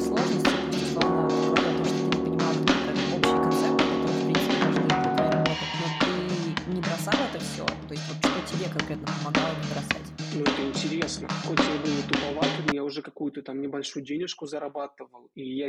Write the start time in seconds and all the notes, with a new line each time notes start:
Already playing: D#2 D#3 A#3 C#4 F4 F#4
0.04 muted conga
0.17 D#3, clap, open hi-hat, high conga
0.31 D#3, closed hi-hat
0.45 D#2, kick, snare, clap, closed hi-hat, muted conga, high conga
0.59 muted conga
0.73 D2, open hi-hat, high conga
0.88 closed hi-hat
1.00 D#2 D#3 A#3 C#4 F#4, kick, closed hi-hat, low conga
1.29 D#3, open hi-hat
1.42 closed hi-hat
1.57 D#2, kick, snare, clap, closed hi-hat
1.71 D#2, muted conga
1.84 D#3, open hi-hat, high conga, low conga
1.98 closed hi-hat
2.12 D#2, kick, closed hi-hat, high conga
2.26 muted conga
2.40 D#3, clap, open hi-hat, high conga
2.54 D#3, closed hi-hat
2.67 D#2, kick, snare, clap, closed hi-hat, muted conga, high conga
2.81 muted conga
2.95 D2, snare, open hi-hat, high conga
3.10 closed hi-hat
3.22 D#2 D#3 A#3 C#4 F#4, kick, closed hi-hat, muted conga, low conga
3.37 muted conga
3.51 D#3, open hi-hat
3.65 closed hi-hat
3.79 D#2, kick, snare, clap, closed hi-hat
3.92 D#2, muted conga
4.07 D#3, open hi-hat, high conga, low conga
4.20 closed hi-hat
4.35 A#1, kick, snare, high conga
4.49 snare
4.62 D#3, clap, high tom, high conga
4.76 high tom
4.89 D#2 F#5, kick, clap, mid tom, muted conga, high conga
5.04 D#3, mid tom, muted conga
5.17 D#2 D#5, floor tom, high conga
5.32 D#3, floor tom
5.45 D#2, kick, crash, muted conga, low conga
5.59 muted conga
5.73 D#3, open hi-hat
5.86 closed hi-hat
6.01 D#2, kick, snare, clap, closed hi-hat, muted conga
6.15 D#2, muted conga
6.29 D#3, open hi-hat, high conga, low conga
6.43 closed hi-hat
6.57 D#2, kick, closed hi-hat, muted conga
6.72 muted conga
6.84 D#3, clap, open hi-hat, high conga
6.98 D#3, closed hi-hat
7.12 D#2, kick, snare, clap, closed hi-hat, muted conga, high conga
7.26 muted conga
7.40 D2, open hi-hat, high conga
7.54 closed hi-hat
7.68 D#2, kick, closed hi-hat, muted conga, low conga
7.82 muted conga
7.96 D#3, open hi-hat
8.09 closed hi-hat
8.23 D#2, kick, snare, clap, closed hi-hat, muted conga
8.37 D#2, muted conga
8.51 D#3, open hi-hat, high conga, low conga
8.65 closed hi-hat
8.79 D#2, kick, closed hi-hat, muted conga
8.94 muted conga
9.07 D#3, clap, open hi-hat, high conga
9.21 D#3, closed hi-hat
9.35 D#2, kick, snare, clap, closed hi-hat, muted conga, high conga
9.49 muted conga
9.63 D2, open hi-hat, high conga
9.77 closed hi-hat
9.91 D#2, kick, closed hi-hat, low conga
10.05 muted conga
10.18 D#3, open hi-hat
10.31 closed hi-hat
10.46 D#2, kick, snare, clap, closed hi-hat
10.61 D#2, muted conga
10.74 D#3, open hi-hat, high conga, low conga
10.87 closed hi-hat
11.02 D#2, kick, closed hi-hat
11.17 muted conga
11.30 D#3, clap, open hi-hat, high conga
11.44 D#3, closed hi-hat
11.57 D#2, kick, snare, clap, closed hi-hat, high conga
11.71 muted conga
11.85 D2, open hi-hat, high conga
12.00 closed hi-hat
12.13 D#2, kick, snare, muted conga, low conga
12.27 muted conga
12.41 D#3, snare
12.69 D#2, kick, clap, high tom, muted conga